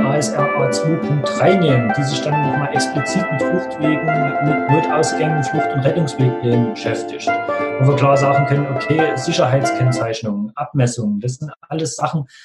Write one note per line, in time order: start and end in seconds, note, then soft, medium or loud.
0.00 0.22 A3 medium
0.00 0.22 D4 medium
0.00 0.22 F4 medium
0.00 0.27 E5 medium
0.39 0.58 B3 medium
0.39 0.59 D4 soft
0.39 0.59 G4 medium
0.39 0.48 D5 medium
0.59 1.00 B4 medium
0.71 0.91 B3 medium
0.71 0.91 D4 medium
0.71 0.92 G4 medium
1.02 1.22 B3 medium
1.02 1.23 D4 medium
1.02 1.23 G4 medium
1.24 1.46 D5 medium
1.36 1.55 B3 medium
1.36 1.55 D4 medium
1.36 1.56 G4 medium
1.47 1.69 F5 medium
1.68 1.94 B3 medium
1.68 1.94 D4 medium
1.68 1.95 G4 medium
1.68 1.90 E5 medium
1.89 2.34 G5 medium
2.11 2.30 C4 medium
2.11 2.31 E4 medium
2.11 2.31 G4 medium
2.32 2.54 A5 medium
2.43 2.63 C4 medium
2.43 2.63 E4 soft
2.43 2.64 G4 medium
2.53 2.74 G5 medium
2.75 2.94 C4 medium
2.75 2.95 E4 medium
2.75 2.95 G4 medium
2.75 2.98 G5 medium
2.97 3.18 E5 medium
3.08 3.27 C4 medium
3.08 3.28 E4 medium
3.08 3.28 G4 medium
3.19 3.41 E5 medium
3.40 3.66 C4 medium
3.40 3.66 E4 medium
3.40 3.66 G4 medium
3.40 3.71 C5 medium
3.82 4.02 C4 medium
3.82 4.02 F4 medium
3.82 4.02 A4 medium
3.82 4.06 E5 medium
4.08 4.13 F5 medium
4.14 4.34 C4 medium
4.14 4.34 F4 medium
4.14 4.35 A4 medium
4.14 4.20 F5 medium
4.21 4.27 F5 medium
4.28 4.34 F5 medium
4.35 4.42 F5 medium
4.44 4.66 C4 medium
4.44 4.66 F4 medium
4.44 4.67 A4 medium
4.44 4.49 F5 medium
4.50 4.57 F5 medium
4.58 4.65 F5 medium
4.69 4.91 A5 medium
4.81 5.00 C4 medium
4.81 5.00 F4 medium
4.81 5.00 A4 medium
4.89 4.97 G5 medium
4.98 5.05 G5 medium
5.06 5.13 G5 medium
5.11 5.37 C4 medium
5.11 5.38 F4 medium
5.11 5.38 A4 medium
5.11 5.22 G5 medium
5.23 5.28 G5 medium
5.29 5.36 G5 medium
5.38 5.45 G5 medium
5.46 5.52 G5 medium
5.53 5.73 D4 medium
5.53 5.74 F4 medium
5.53 5.74 A4 medium
5.58 5.96 F5 medium
5.87 6.06 D4 medium
5.87 6.07 F4 medium
5.87 6.07 A4 medium
6.19 6.39 D4 medium
6.19 6.39 F4 medium
6.19 6.39 A4 medium
6.52 6.71 D4 medium
6.52 6.71 F4 medium
6.52 6.72 A4 medium
6.84 7.10 D4 medium
6.84 7.10 F4 medium
6.84 7.10 A4 medium
7.27 7.46 D4 medium
7.27 7.47 G4 medium
7.27 7.47 B4 medium
7.27 7.37 F5 medium
7.49 8.14 D5 medium
7.59 7.78 D4 medium
7.59 7.79 G4 medium
7.59 7.79 A4 medium
7.90 8.10 D4 medium
7.90 8.10 G4 medium
7.90 8.10 B4 medium
8.13 8.33 E5 medium
8.23 8.42 D4 medium
8.23 8.43 G4 medium
8.23 8.43 B4 medium
8.34 8.74 F5 medium
8.55 8.81 D4 medium
8.55 8.81 G4 medium
8.55 8.81 B4 medium
8.76 8.86 E5 medium
8.98 9.17 E4 medium
8.98 9.18 G4 medium
8.98 9.18 C5 medium
8.98 9.65 G5 loud
9.30 9.49 E4 medium
9.30 9.50 G4 medium
9.30 9.50 C5 medium
9.61 9.81 E4 medium
9.61 9.82 G4 medium
9.61 9.82 D5 medium
9.61 9.73 F5 medium
9.86 10.02 E5 medium
9.94 10.02 E4 medium
9.94 10.02 G4 medium
9.94 10.02 C5 medium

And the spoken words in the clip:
ASR A2.3 nehmen, die sich dann nochmal explizit mit Fluchtwegen, mit Notausgängen, Flucht- und Rettungswegplänen beschäftigt, wo wir klar sagen können, okay, Sicherheitskennzeichnungen, Abmessungen, das sind alles Sachen,